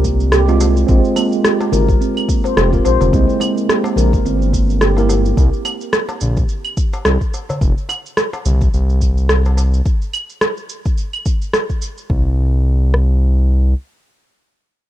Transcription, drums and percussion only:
0.04 kick, shaker
0.20 shaker
0.32 cross-stick, shaker
0.48 darbuka ka, shaker
0.61 darbuka tek, shaker
0.77 shaker
0.88 kick, shaker
1.04 shaker
1.16 darbuka ka, darbuka tek, claves, shaker
1.33 shaker
1.44 cross-stick, shaker
1.61 darbuka tek, shaker
1.72 darbuka dum, shaker
1.89 kick, shaker
2.02 shaker
2.17 claves, shaker
2.29 kick, shaker
2.44 darbuka tek, shaker
2.57 cross-stick, shaker
2.73 kick, shaker
2.85 darbuka tek, shaker
3.01 darbuka ka, darbuka tek, darbuka dum, shaker
3.13 kick, shaker
3.29 shaker
3.40 darbuka ka, darbuka tek, claves, shaker
3.57 shaker
3.69 cross-stick, shaker
3.84 darbuka tek, shaker
3.96 darbuka dum, shaker
4.13 kick, shaker
4.26 shaker
4.42 shaker
4.53 kick, shaker
4.70 shaker
4.81 cross-stick, shaker
4.97 darbuka ka, shaker
5.09 darbuka tek, shaker
5.26 shaker
5.37 kick, shaker
5.53 shaker
5.65 darbuka ka, claves, shaker
5.81 shaker
5.93 cross-stick, shaker
6.09 darbuka tek, shaker
6.21 darbuka dum, shaker
6.37 kick, shaker
6.49 shaker
6.65 claves, shaker
6.77 kick, shaker
6.93 darbuka tek, shaker
7.05 cross-stick, shaker
7.21 kick, shaker
7.34 darbuka tek, shaker
7.49 darbuka ka, darbuka tek, darbuka dum, shaker
7.61 kick, shaker
7.78 shaker
7.89 darbuka ka, darbuka tek, claves, shaker
8.06 shaker
8.17 cross-stick, shaker
8.33 darbuka tek, shaker
8.45 darbuka dum, shaker
8.61 kick, shaker
8.74 shaker
8.90 shaker
9.01 kick, shaker
9.18 shaker
9.29 cross-stick, shaker
9.45 darbuka ka, shaker
9.57 darbuka tek, shaker
9.74 shaker
9.86 kick, shaker
10.02 shaker
10.13 claves, shaker
10.30 shaker
10.41 cross-stick, shaker
10.57 shaker
10.69 shaker
10.86 kick, shaker
10.98 shaker
11.13 claves, shaker
11.26 kick, shaker
11.42 shaker
11.53 cross-stick, shaker
11.70 kick, shaker
11.82 shaker
11.98 shaker
12.10 kick
12.94 cross-stick

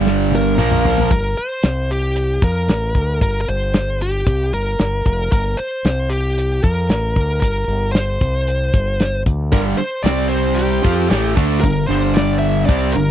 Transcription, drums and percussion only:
0.07 snare
0.32 high tom
0.58 mid tom
0.71 mid tom
0.85 floor tom
0.98 floor tom
1.11 kick, closed hi-hat
1.37 closed hi-hat
1.63 snare, closed hi-hat
1.90 closed hi-hat
2.16 closed hi-hat
2.42 kick, closed hi-hat
2.69 snare, closed hi-hat
2.95 kick, closed hi-hat
3.21 kick, closed hi-hat
3.48 closed hi-hat
3.74 snare, closed hi-hat
4.00 closed hi-hat
4.27 kick, closed hi-hat
4.54 closed hi-hat
4.79 snare, closed hi-hat
5.06 kick, closed hi-hat
5.32 kick, closed hi-hat
5.59 closed hi-hat
5.85 snare, closed hi-hat
6.11 closed hi-hat
6.38 closed hi-hat
6.64 kick, closed hi-hat
6.89 snare, closed hi-hat
7.16 kick, closed hi-hat
7.42 kick, closed hi-hat
7.69 closed hi-hat
7.94 snare, closed hi-hat
8.21 kick, closed hi-hat
8.48 closed hi-hat
8.74 kick, closed hi-hat
9.00 snare, closed hi-hat
9.26 kick, closed hi-hat
9.53 kick, closed hi-hat
9.79 closed hi-hat
10.05 snare, closed hi-hat
10.32 closed hi-hat
10.59 closed hi-hat
10.85 kick, closed hi-hat
11.11 snare, closed hi-hat
11.37 kick, closed hi-hat
11.64 kick, closed hi-hat
11.90 closed hi-hat
12.16 snare, closed hi-hat
12.42 closed hi-hat
12.68 kick, closed hi-hat
12.95 closed hi-hat

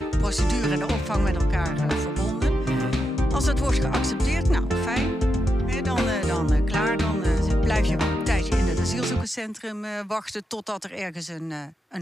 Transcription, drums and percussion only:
0.13 kick, closed hi-hat
0.26 closed hi-hat
0.38 kick, closed hi-hat, crash
0.64 closed hi-hat
0.76 closed hi-hat
0.89 snare, closed hi-hat
1.14 kick, closed hi-hat
1.27 closed hi-hat
1.40 kick, closed hi-hat
1.66 closed hi-hat
1.78 closed hi-hat
1.91 snare, clap, closed hi-hat
2.16 open hi-hat
2.29 closed hi-hat
2.42 kick, closed hi-hat
2.67 closed hi-hat
2.80 closed hi-hat
2.93 snare, closed hi-hat
3.18 kick, closed hi-hat
3.31 closed hi-hat
3.44 kick, closed hi-hat
3.69 kick, closed hi-hat
3.82 closed hi-hat
3.94 snare, clap, closed hi-hat
4.20 kick, open hi-hat
4.33 closed hi-hat
4.45 kick, closed hi-hat
4.71 closed hi-hat
4.84 closed hi-hat
4.96 snare, closed hi-hat
5.21 kick, closed hi-hat
5.34 closed hi-hat
5.47 kick, closed hi-hat
5.73 closed hi-hat
5.85 closed hi-hat
5.98 snare, clap, closed hi-hat
6.23 open hi-hat
6.36 closed hi-hat
6.48 kick, closed hi-hat
6.74 closed hi-hat
6.87 closed hi-hat
6.99 snare, closed hi-hat
7.24 kick, open hi-hat
7.37 closed hi-hat
7.50 kick, closed hi-hat
7.76 kick, closed hi-hat
7.88 closed hi-hat
8.01 snare, clap, closed hi-hat
8.26 kick, open hi-hat
8.39 closed hi-hat
8.52 kick, closed hi-hat, crash
8.77 closed hi-hat
8.90 closed hi-hat
9.03 snare, closed hi-hat

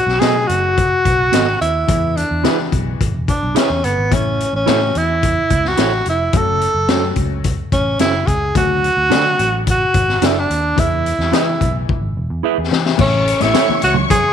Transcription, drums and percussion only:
0.08 snare
0.21 snare, closed hi-hat
0.49 closed hi-hat
0.78 kick, closed hi-hat
1.05 kick, closed hi-hat
1.33 snare, closed hi-hat
1.62 closed hi-hat
1.88 kick, closed hi-hat
2.17 closed hi-hat
2.44 snare, closed hi-hat
2.72 kick, closed hi-hat
3.01 kick, closed hi-hat
3.28 kick, closed hi-hat
3.56 snare, closed hi-hat
3.84 closed hi-hat
4.12 kick, closed hi-hat
4.40 closed hi-hat
4.67 snare, closed hi-hat
4.95 closed hi-hat
5.23 kick, closed hi-hat
5.50 kick, closed hi-hat
5.65 snare
5.77 snare, closed hi-hat
6.06 closed hi-hat
6.33 kick, closed hi-hat
6.61 closed hi-hat
6.88 snare, closed hi-hat
7.16 kick, closed hi-hat
7.44 kick, closed hi-hat
7.72 kick, closed hi-hat
7.99 snare, closed hi-hat
8.27 kick, closed hi-hat
8.55 kick, closed hi-hat
8.84 closed hi-hat
9.11 snare, closed hi-hat
9.39 closed hi-hat
9.67 kick, closed hi-hat
9.94 kick, closed hi-hat
10.09 snare
10.22 snare, closed hi-hat
10.50 closed hi-hat
10.78 kick, closed hi-hat
11.06 closed hi-hat
11.20 snare
11.33 snare, closed hi-hat
11.61 kick, closed hi-hat
11.89 kick
12.73 snare
12.86 snare
12.99 kick, crash, muted conga
13.28 closed hi-hat
13.41 snare, closed hi-hat
13.54 snare, closed hi-hat, muted conga
13.68 muted conga
13.82 closed hi-hat
13.94 high conga, low conga
14.10 kick, closed hi-hat, muted conga, high conga

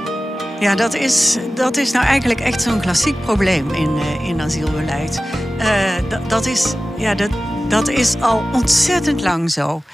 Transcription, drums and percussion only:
2.03 kick, closed hi-hat
2.69 cross-stick, closed hi-hat
3.36 kick, closed hi-hat
4.01 cross-stick, closed hi-hat
4.67 kick, closed hi-hat
5.33 cross-stick, closed hi-hat
5.99 kick, closed hi-hat
6.65 cross-stick, closed hi-hat
7.31 kick, closed hi-hat
7.96 cross-stick, closed hi-hat
8.63 kick, closed hi-hat
9.29 cross-stick, closed hi-hat

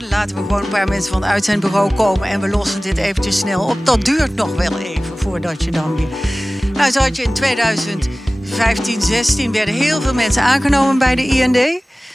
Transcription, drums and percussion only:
0.11 kick, closed hi-hat
0.37 closed hi-hat
0.50 kick
0.62 snare, closed hi-hat
0.87 kick, open hi-hat
1.13 kick, closed hi-hat
1.39 closed hi-hat
1.54 snare
1.65 snare, closed hi-hat
1.90 kick, closed hi-hat
2.15 kick, closed hi-hat
2.41 closed hi-hat
2.54 kick
2.65 snare, closed hi-hat
2.91 kick, open hi-hat
3.16 kick, closed hi-hat
3.42 closed hi-hat
3.68 snare, closed hi-hat
3.93 kick, closed hi-hat
4.19 kick, closed hi-hat
4.44 closed hi-hat
4.58 kick
4.70 snare, closed hi-hat
4.96 kick, open hi-hat
5.21 kick, closed hi-hat
5.48 snare, closed hi-hat
5.61 kick
5.73 snare, closed hi-hat
5.98 kick, closed hi-hat
6.24 kick, closed hi-hat
6.50 closed hi-hat
6.63 kick
6.75 snare, closed hi-hat
7.00 kick, snare, open hi-hat
7.25 kick, closed hi-hat
7.51 closed hi-hat
7.77 snare, closed hi-hat
8.02 kick, closed hi-hat
8.27 kick, closed hi-hat
8.53 closed hi-hat
8.66 kick
8.78 snare, closed hi-hat
8.93 snare
9.03 kick, open hi-hat
9.29 kick, closed hi-hat
9.55 closed hi-hat
9.69 snare
9.79 snare, closed hi-hat
10.05 kick, closed hi-hat
10.30 kick, closed hi-hat
10.56 closed hi-hat
10.69 kick
10.80 snare, closed hi-hat
10.95 snare
11.05 kick, open hi-hat
11.31 kick, closed hi-hat
11.57 closed hi-hat

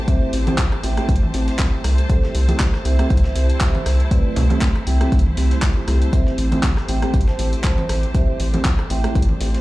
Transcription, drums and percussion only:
0.08 kick, closed hi-hat
0.33 closed hi-hat, open hi-hat
0.47 closed hi-hat, high conga
0.58 kick, snare, clap, closed hi-hat
0.72 cross-stick, closed hi-hat
0.83 closed hi-hat, open hi-hat
0.97 cross-stick, closed hi-hat
1.09 kick, closed hi-hat
1.16 closed hi-hat
1.23 high conga
1.34 snare, closed hi-hat, open hi-hat
1.48 snare, closed hi-hat
1.59 kick, snare, clap, closed hi-hat, open hi-hat
1.84 cross-stick, snare, closed hi-hat, open hi-hat
1.98 closed hi-hat
2.09 kick, closed hi-hat
2.23 snare
2.35 closed hi-hat, open hi-hat
2.49 closed hi-hat, high conga
2.60 kick, snare, clap, closed hi-hat
2.74 cross-stick, snare
2.85 closed hi-hat, open hi-hat
2.99 cross-stick, closed hi-hat
3.10 kick, closed hi-hat
3.17 closed hi-hat
3.24 snare
3.36 closed hi-hat, open hi-hat
3.49 closed hi-hat
3.61 kick, snare, clap, closed hi-hat
3.75 closed hi-hat, high conga
3.86 cross-stick, snare, closed hi-hat, open hi-hat
4.00 closed hi-hat
4.11 kick, closed hi-hat
4.36 closed hi-hat, open hi-hat, low conga
4.50 closed hi-hat, high conga
4.61 kick, snare, clap, closed hi-hat
4.75 cross-stick, closed hi-hat
4.87 closed hi-hat, open hi-hat
5.01 cross-stick, closed hi-hat
5.12 kick, closed hi-hat
5.19 closed hi-hat
5.26 high conga
5.37 snare, closed hi-hat, open hi-hat
5.51 snare, closed hi-hat
5.62 kick, snare, clap, closed hi-hat, open hi-hat
5.88 cross-stick, snare, closed hi-hat, open hi-hat
6.02 closed hi-hat
6.13 kick, closed hi-hat
6.27 snare
6.38 closed hi-hat, open hi-hat
6.52 closed hi-hat, high conga
6.63 kick, snare, clap, closed hi-hat
6.77 cross-stick, snare
6.88 closed hi-hat, open hi-hat
7.02 cross-stick, closed hi-hat
7.14 kick, closed hi-hat
7.21 closed hi-hat
7.28 snare
7.39 closed hi-hat, open hi-hat
7.53 closed hi-hat
7.64 kick, snare, clap, closed hi-hat
7.78 closed hi-hat, high conga
7.89 cross-stick, snare, closed hi-hat, open hi-hat
8.03 closed hi-hat
8.14 kick, closed hi-hat
8.40 closed hi-hat, open hi-hat
8.54 closed hi-hat, high conga
8.65 kick, snare, clap, closed hi-hat
8.79 cross-stick, closed hi-hat
8.90 closed hi-hat, open hi-hat
9.04 cross-stick, closed hi-hat
9.15 kick, closed hi-hat
9.22 closed hi-hat
9.29 high conga
9.41 snare, closed hi-hat, open hi-hat
9.54 snare, closed hi-hat

